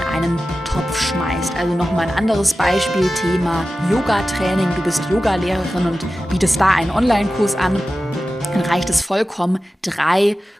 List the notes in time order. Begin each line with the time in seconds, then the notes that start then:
Already playing: F4 C5 E5
0.09 C2, closed hi-hat, high conga, claves
0.21 C4 E4 F4, closed hi-hat, low conga, shekere
0.25 A4 C5
0.35 D3 F3 A3 C4 E4, closed hi-hat, high conga, shekere
0.49 F4, kick, snare, closed hi-hat, low conga, claves, shekere
0.64 snare
0.74 D3 C4, snare, closed hi-hat, high conga, shekere
0.89 A3 D4, kick, snare
1.01 D2 C4, closed hi-hat, high conga, claves, shekere
1.15 D4, shekere
1.27 D2 F3 A3 C4 E4, kick, open hi-hat, shekere
1.41 C4, snare, closed hi-hat, high conga, claves, shekere
1.54 A1 F3 A3 C4 E4, closed hi-hat, shekere
1.69 closed hi-hat
1.80 F2 E4, kick, snare, closed hi-hat, high conga, claves, shekere
1.93 F3 G3 A3 C4 E4, snare, shekere
2.06 D2 A3 F4, kick, closed hi-hat, shekere
2.21 high conga, claves
2.33 D2 F4, closed hi-hat, high conga, low conga, shekere
2.47 closed hi-hat, high conga, shekere
2.59 D2 F4 C5 F5, kick, closed hi-hat, low conga, claves, shekere
2.75 snare, closed hi-hat
2.86 snare, closed hi-hat, high conga, shekere
3.01 D3 A4 C5, kick, closed hi-hat
3.12 closed hi-hat, high conga, claves, shekere
3.26 D2 D4, closed hi-hat, low conga, shekere
3.39 D4 F4, kick, snare, open hi-hat, shekere
3.52 D2 C4, snare, high conga, claves, shekere
3.66 snare, closed hi-hat, shekere
3.78 D3, snare, closed hi-hat
3.92 F3 A3 C4 E4, kick, snare, closed hi-hat, high conga, claves, shekere
4.05 F2, snare, shekere
4.17 F4, kick, closed hi-hat, shekere
4.31 C2, closed hi-hat, high conga, claves
4.43 C4 E4 F4, closed hi-hat, high conga, low conga, shekere
4.57 D3 F3 A3 C4 E5, closed hi-hat, high conga, shekere
4.70 F4, kick, closed hi-hat, low conga, claves, shekere
4.96 D3, snare, closed hi-hat, high conga, shekere
5.11 D4, kick
5.23 D2, closed hi-hat, claves, shekere
5.38 D4, snare, shekere
5.49 D2 F3 A3 C4 E4, kick, snare, open hi-hat, shekere
5.63 C4, snare, closed hi-hat, high conga, claves, shekere
5.75 A1 F3 A3 C4 E4, snare, shekere
5.91 snare
6.02 F2 E4, high tom, high conga, claves, shekere
6.16 F3 A3 C4 E4, high tom, shekere
6.28 C2 F4, kick, mid tom, shekere
6.43 mid tom, high conga, claves
6.55 D2 F4, floor tom, low conga, shekere
6.68 floor tom, high conga, shekere
6.81 D2 F4, kick, crash, low conga, shekere
6.95 F3 A3 C4 E4, kick, snare
7.07 A1 C3, snare, closed hi-hat, high conga, shekere
7.23 snare, closed hi-hat
7.33 closed hi-hat, shekere
7.48 G4, low conga, shekere
7.60 C2 F4, closed hi-hat, shekere
7.74 F3 A3 C4 E4, snare, high conga, shekere
7.87 D2 D3 E4, kick, closed hi-hat, shekere
8.02 C3
8.12 C3 D3 D4, snare, closed hi-hat, high conga, shekere
8.27 F4, shekere
8.39 D3 F3 A3 C4 E4, closed hi-hat, shekere
8.53 D4, snare, high conga
8.65 open hi-hat, high conga, low conga, shekere
8.79 kick, closed hi-hat, high conga, shekere
8.92 D2 F4, kick, closed hi-hat, low conga, shekere